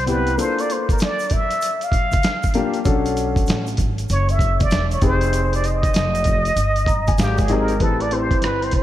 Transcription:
0.00 0.35 C2 medium
0.00 0.11 C5 loud
0.06 0.29 B3 medium
0.06 0.30 C4 medium
0.06 0.30 E4 medium
0.06 0.30 G4 medium
0.06 0.42 B4 loud
0.06 closed hi-hat medium
0.06 low conga medium
0.06 shaker soft
0.27 closed hi-hat medium
0.27 shaker soft
0.38 1.18 A#3 medium
0.38 1.18 D4 medium
0.38 1.18 F4 medium
0.38 1.18 A4 medium
0.38 0.62 C5 medium
0.38 closed hi-hat medium
0.38 shaker medium
0.59 0.73 D5 loud
0.59 closed hi-hat medium
0.59 shaker soft
0.70 0.90 C5 medium
0.70 closed hi-hat medium
0.70 shaker soft
0.89 1.01 A#4 medium
0.89 kick medium
0.89 closed hi-hat soft
0.89 shaker soft
0.98 snare loud
0.98 closed hi-hat medium
0.98 shaker medium
1.03 1.34 D5 medium
1.19 closed hi-hat soft
1.19 shaker soft
1.30 1.85 E5 loud
1.30 kick medium
1.30 closed hi-hat medium
1.30 low conga medium
1.30 shaker soft
1.51 closed hi-hat medium
1.51 shaker soft
1.61 closed hi-hat loud
1.61 shaker medium
1.81 2.75 F5 loud
1.81 closed hi-hat soft
1.81 shaker soft
1.92 kick medium
1.92 closed hi-hat medium
1.92 low conga medium
1.92 shaker soft
2.12 kick medium
2.12 closed hi-hat medium
2.12 high conga medium
2.12 shaker soft
2.23 snare loud
2.23 closed hi-hat medium
2.23 shaker medium
2.43 kick medium
2.43 closed hi-hat soft
2.43 shaker soft
2.54 2.77 A#3 medium
2.54 2.77 D4 medium
2.54 2.77 F4 medium
2.54 2.78 G4 loud
2.54 closed hi-hat medium
2.54 low conga medium
2.54 shaker soft
2.74 closed hi-hat medium
2.74 shaker soft
2.85 3.44 B1 loud
2.85 3.65 C#4 medium
2.85 3.65 D4 medium
2.85 3.65 F#4 medium
2.85 3.65 A4 medium
2.85 kick loud
2.85 closed hi-hat medium
2.85 shaker medium
3.06 closed hi-hat medium
3.06 shaker soft
3.17 closed hi-hat medium
3.17 shaker medium
3.36 kick medium
3.36 closed hi-hat soft
3.36 shaker soft
3.46 3.77 A1 medium
3.46 snare loud
3.46 closed hi-hat medium
3.46 shaker medium
3.67 closed hi-hat soft
3.67 shaker soft
3.77 4.08 G#1 medium
3.77 kick medium
3.77 closed hi-hat medium
3.77 low conga medium
3.77 shaker soft
3.98 closed hi-hat medium
3.98 shaker soft
4.09 4.68 F#1 loud
4.09 4.32 C#5 medium
4.09 closed hi-hat medium
4.09 shaker medium
4.29 4.64 E5 loud
4.29 closed hi-hat soft
4.29 shaker soft
4.39 kick medium
4.39 closed hi-hat medium
4.39 low conga medium
4.39 shaker soft
4.60 4.92 D5 loud
4.60 kick loud
4.60 closed hi-hat medium
4.60 high conga medium
4.60 shaker soft
4.71 5.01 E1 medium
4.71 snare loud
4.71 closed hi-hat medium
4.71 shaker medium
4.91 5.02 C#5 medium
4.91 closed hi-hat soft
4.91 shaker soft
5.01 5.91 F1 medium
5.01 6.03 C4 medium
5.01 6.03 D#4 medium
5.01 6.03 G4 medium
5.01 6.03 G#4 medium
5.01 5.50 C5 loud
5.01 kick loud
5.01 closed hi-hat medium
5.01 low conga medium
5.01 shaker soft
5.21 closed hi-hat medium
5.21 shaker soft
5.33 closed hi-hat medium
5.33 shaker medium
5.53 5.67 D5 loud
5.53 closed hi-hat medium
5.53 shaker soft
5.64 7.20 D#5 loud
5.64 closed hi-hat medium
5.64 shaker medium
5.83 kick medium
5.83 closed hi-hat soft
5.83 shaker soft
5.94 6.53 F1 medium
5.94 snare loud
5.94 closed hi-hat medium
5.94 shaker medium
6.15 closed hi-hat soft
6.15 shaker medium
6.24 kick medium
6.24 closed hi-hat medium
6.24 low conga medium
6.24 shaker soft
6.45 closed hi-hat medium
6.45 shaker soft
6.56 7.15 G1 loud
6.56 closed hi-hat loud
6.56 shaker medium
6.76 closed hi-hat soft
6.76 shaker soft
6.86 7.06 A#5 medium
6.86 kick medium
6.86 closed hi-hat medium
6.86 low conga medium
6.86 shaker soft
7.07 7.18 G#5 medium
7.07 kick medium
7.07 closed hi-hat medium
7.07 high conga medium
7.07 shaker soft
7.18 7.77 G#1 loud
7.18 7.42 G4 medium
7.18 7.47 F5 medium
7.18 snare loud
7.18 closed hi-hat medium
7.18 shaker medium
7.38 7.53 G#4 medium
7.38 kick loud
7.38 closed hi-hat soft
7.38 shaker medium
7.48 7.72 C4 medium
7.48 7.72 D#4 medium
7.48 7.72 G4 medium
7.48 7.72 G#4 loud
7.48 7.84 A#4 loud
7.48 7.78 D#5 medium
7.48 closed hi-hat medium
7.48 low conga medium
7.48 shaker soft
7.68 closed hi-hat medium
7.68 shaker soft
7.80 8.29 A1 loud
7.80 8.03 C4 medium
7.80 8.03 E4 medium
7.80 8.03 G4 medium
7.80 8.03 A4 medium
7.80 8.03 B4 medium
7.80 kick medium
7.80 closed hi-hat medium
8.00 8.14 D5 loud
8.00 closed hi-hat medium
8.11 8.82 C4 medium
8.11 8.82 E4 medium
8.11 8.82 G4 medium
8.11 8.20 B4 medium
8.11 8.43 C5 medium
8.11 closed hi-hat medium
8.19 8.82 C5 medium
8.31 muted upright bass stroke soft
8.31 kick medium
8.31 closed hi-hat soft
8.42 8.71 G1 medium
8.42 8.65 B4 medium
8.42 cross-stick loud
8.42 closed hi-hat medium
8.62 8.74 C5 medium
8.62 closed hi-hat soft
8.71 8.82 B1 medium
8.71 8.82 C5 medium
8.71 kick medium
8.71 closed hi-hat medium

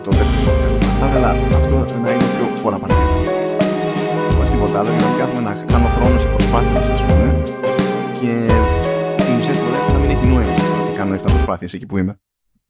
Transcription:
0.11 1.48 G#1 loud
0.11 0.76 C3 loud
0.11 2.88 G#3 medium
0.11 0.77 G#3 loud
0.11 0.77 A#3 loud
0.11 2.88 C4 medium
0.11 2.88 G4 loud
0.11 0.78 G4 loud
0.11 kick loud
0.11 closed hi-hat loud
0.11 crash loud
0.11 shaker medium
0.31 shaker soft
0.47 0.78 C5 medium
0.47 kick medium
0.47 shaker medium
0.67 shaker medium
0.80 1.94 C3 loud
0.80 1.94 G#3 medium
0.80 1.95 A#3 loud
0.80 1.95 G4 loud
0.80 snare loud
0.80 closed hi-hat medium
0.80 shaker medium
1.01 shaker medium
1.16 1.34 D#5 medium
1.16 shaker medium
1.35 shaker medium
1.51 1.80 D#2 loud
1.51 2.02 C5 medium
1.51 kick loud
1.51 closed hi-hat medium
1.51 shaker medium
1.71 shaker medium
1.87 shaker soft
1.87 shaker medium
2.04 2.69 C3 loud
2.04 2.70 G#3 medium
2.04 2.70 A#3 medium
2.04 2.70 G4 loud
2.04 2.37 C5 medium
2.04 shaker soft
2.21 snare loud
2.21 closed hi-hat medium
2.21 shaker medium
2.41 shaker soft
2.56 shaker medium
2.76 shaker soft
2.90 3.20 E1 loud
2.90 3.55 E3 loud
2.90 5.67 E3 medium
2.90 3.56 G#3 medium
2.90 5.67 D#4 medium
2.90 3.56 D#4 loud
2.90 5.67 F#4 medium
2.90 3.56 F#4 loud
2.90 5.67 G#4 medium
2.90 3.22 B4 loud
2.90 kick loud
2.90 closed hi-hat loud
2.90 shaker medium
3.10 shaker soft
3.26 3.58 C#5 medium
3.26 shaker medium
3.46 shaker medium
3.59 4.74 E3 loud
3.59 4.74 G#3 loud
3.59 4.74 D#4 loud
3.59 4.75 F#4 loud
3.59 4.11 D#5 medium
3.59 snare loud
3.59 closed hi-hat medium
3.59 shaker medium
3.80 shaker medium
3.96 snare soft
3.96 shaker medium
4.14 4.97 B4 medium
4.14 shaker medium
4.30 4.59 G#1 loud
4.30 kick loud
4.30 closed hi-hat medium
4.30 shaker medium
4.50 shaker medium
4.66 shaker soft
4.83 5.48 E3 loud
4.83 5.48 G#3 medium
4.83 5.49 D#4 medium
4.83 5.49 F#4 loud
4.83 shaker soft
5.00 5.33 B4 medium
5.00 snare loud
5.00 closed hi-hat medium
5.00 shaker medium
5.20 shaker medium
5.35 shaker medium
5.55 shaker soft
5.69 7.06 G#1 loud
5.69 6.34 C3 loud
5.69 8.46 G#3 medium
5.69 6.35 G#3 loud
5.69 6.35 A#3 loud
5.69 8.46 C4 medium
5.69 8.46 G4 medium
5.69 6.36 G4 loud
5.69 kick loud
5.69 closed hi-hat loud
5.69 shaker medium
5.89 shaker soft
6.05 6.37 C5 medium
6.05 kick loud
6.05 shaker medium
6.25 shaker medium
6.38 7.52 C3 loud
6.38 7.52 G#3 medium
6.38 7.53 A#3 loud
6.38 7.53 G4 loud
6.38 snare loud
6.38 closed hi-hat medium
6.38 shaker medium
6.59 shaker medium
6.75 6.93 D#5 medium
6.75 shaker medium
6.93 shaker medium
7.09 7.38 D#2 loud
7.09 7.61 C5 medium
7.09 kick loud
7.09 closed hi-hat medium
7.09 shaker medium
7.29 shaker medium
7.45 shaker soft
7.45 shaker medium
7.63 8.27 C3 loud
7.63 8.28 G#3 medium
7.63 8.28 A#3 medium
7.63 8.28 G4 loud
7.63 7.95 C5 medium
7.63 shaker soft
7.79 snare loud
7.79 closed hi-hat medium
7.79 shaker medium
7.99 shaker medium
8.15 shaker medium
8.35 shaker medium
8.48 8.78 E1 loud
8.48 9.13 E3 loud
8.48 11.26 E3 medium
8.48 9.14 G#3 medium
8.48 9.14 D#4 medium
8.48 11.26 D#4 medium
8.48 11.26 F#4 medium
8.48 9.14 F#4 loud
8.48 11.26 G#4 medium
8.48 8.81 B4 loud
8.48 kick loud
8.48 closed hi-hat loud
8.48 shaker medium
8.68 shaker soft
8.84 9.16 C#5 medium
8.84 closed hi-hat soft
8.84 shaker medium
9.04 shaker medium
9.18 10.32 E3 loud
9.18 10.32 G#3 loud
9.18 10.33 D#4 medium
9.18 10.33 F#4 loud
9.18 9.71 D#5 medium
9.18 snare loud
9.18 closed hi-hat medium
9.18 shaker medium
9.38 shaker medium
9.54 snare soft
9.54 closed hi-hat medium
9.54 shaker medium
9.73 10.55 B4 medium
9.73 shaker medium
9.89 10.17 G#1 loud
9.89 kick loud
9.89 closed hi-hat medium
9.89 shaker medium
10.08 shaker medium
10.24 kick loud
10.24 shaker soft
10.24 shaker medium
10.42 11.06 E3 loud
10.42 11.06 G#3 medium
10.42 11.07 D#4 loud
10.42 11.07 F#4 loud
10.42 shaker soft
10.58 10.90 B4 medium
10.58 snare loud
10.58 closed hi-hat medium
10.58 shaker medium
10.78 shaker soft
10.94 shaker medium
11.14 shaker medium
11.27 11.48 G#1 loud
11.27 11.48 C3 loud
11.27 11.48 G#3 loud
11.27 11.48 G#3 medium
11.27 11.48 A#3 loud
11.27 11.48 C4 medium
11.27 11.48 G4 loud
11.27 kick loud
11.27 closed hi-hat loud
11.27 shaker medium

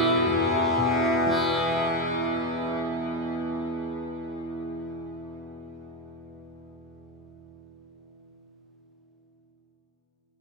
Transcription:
0.00 0.26 E2 medium
0.00 0.77 B2 medium
0.00 1.26 E3 medium
0.00 0.16 E4 medium
0.27 7.42 E2 medium
0.77 7.92 B2 medium
1.26 8.41 E3 medium

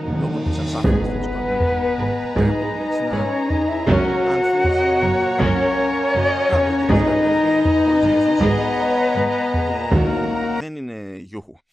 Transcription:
0.00 0.47 A#3 medium
0.00 0.48 C#4 medium
0.00 0.60 D#4 medium
0.00 0.48 F#4 medium
0.00 0.47 A#4 medium
0.00 0.61 A#4 medium
0.00 0.51 C#5 medium
0.00 0.52 F#5 medium
0.00 0.64 F#5 medium
0.00 reverse cymbal medium
0.04 0.15 D#2 soft
0.04 0.11 D#3 medium
0.04 0.16 A#3 soft
0.12 0.18 D#3 medium
0.19 0.26 D#3 medium
0.27 0.32 D#3 medium
0.34 0.41 D#3 medium
0.42 0.49 D#3 medium
0.46 taiko low medium
0.51 0.56 D#3 medium
0.58 0.64 D#3 medium
0.66 0.72 D#3 medium
0.73 0.80 D#3 loud
0.84 0.92 G#1 medium
0.84 1.95 G#2 loud
0.84 0.93 G#2 medium
0.84 3.83 B3 medium
0.84 2.33 B3 loud
0.84 1.20 G#4 medium
0.84 3.83 B4 medium
0.84 2.37 B4 loud
0.84 3.08 B4 medium
0.84 3.83 D#5 medium
0.84 3.83 G#5 loud
0.84 6.85 A#5 medium
0.84 6.85 A#5 loud
0.84 taiko loud
0.84 impact medium
1.60 taiko low medium
1.99 2.08 G#1 medium
1.99 2.07 G#2 medium
1.99 2.07 G#4 medium
1.99 2.07 B4 medium
2.36 2.45 G#1 medium
2.36 2.44 G#2 medium
2.36 3.10 D#4 loud
2.36 2.71 G#4 medium
2.36 3.14 D#5 loud
2.36 taiko medium
3.11 3.20 G#1 medium
3.11 3.20 G#2 medium
3.11 3.50 C#4 loud
3.11 3.19 G#4 medium
3.11 3.86 G#4 medium
3.11 3.19 B4 medium
3.11 3.52 C#5 loud
3.49 3.68 D#4 loud
3.49 3.70 D#5 medium
3.49 taiko low medium
3.68 3.87 E4 loud
3.68 3.87 E5 medium
3.87 3.96 F#1 loud
3.87 3.95 F#2 loud
3.87 6.89 A#3 loud
3.87 4.22 C#4 loud
3.87 5.36 F#4 loud
3.87 4.22 A#4 medium
3.87 4.63 A#4 medium
3.87 6.89 C#5 medium
3.87 6.89 C#5 loud
3.87 6.89 F#5 loud
3.87 5.41 F#5 loud
3.87 taiko loud
4.64 5.01 D#5 loud
4.64 taiko low medium
5.01 5.10 F#1 medium
5.01 5.09 F#2 medium
5.01 5.10 A#4 medium
5.01 5.39 C#5 medium
5.39 5.48 F#1 loud
5.39 5.47 F#2 loud
5.39 6.90 C#4 loud
5.39 5.75 C#4 loud
5.39 6.14 A#4 loud
5.39 5.75 A#4 medium
5.39 6.91 C#5 loud
5.39 taiko medium
6.14 6.23 F#1 medium
6.14 6.22 F#2 medium
6.14 6.23 F#4 medium
6.14 6.23 A#4 medium
6.14 6.52 D#5 loud
6.52 6.89 C#5 medium
6.52 taiko low medium
6.89 6.99 G#1 loud
6.89 6.97 G#2 loud
6.89 7.98 G#2 loud
6.89 9.91 B3 loud
6.89 8.40 D#4 loud
6.89 7.25 G#4 loud
6.89 7.27 B4 loud
6.89 10.61 D#5 loud
6.89 8.12 D#5 loud
6.89 9.92 D#5 loud
6.89 9.91 G#5 loud
6.89 10.61 A#5 loud
6.89 10.61 A#5 medium
6.89 taiko loud
7.28 7.65 A#4 loud
7.65 8.39 B4 loud
7.65 taiko low medium
8.02 8.11 G#1 medium
8.02 8.10 G#2 medium
8.02 8.11 G#4 medium
8.02 8.11 B4 medium
8.40 8.49 G#1 loud
8.40 8.49 G#2 loud
8.40 9.75 B3 loud
8.40 8.75 G#4 loud
8.40 9.88 B4 loud
8.40 8.78 D#5 medium
8.40 taiko medium
8.79 9.16 C#5 medium
9.15 9.24 G#1 medium
9.15 9.23 G#2 medium
9.15 9.24 G#4 medium
9.15 9.54 B4 medium
9.15 9.24 B4 medium
9.54 9.91 G#4 medium
9.54 taiko low medium
9.91 9.99 D#2 medium
9.91 10.00 D#2 medium
9.91 10.61 D#3 loud
9.91 10.61 A#3 loud
9.91 10.61 C#4 loud
9.91 10.27 F#4 medium
9.91 10.61 F#4 medium
9.91 10.61 A#4 loud
9.91 10.27 A#4 medium
9.91 10.61 F#5 medium
9.91 10.61 F#5 loud
9.91 taiko loud

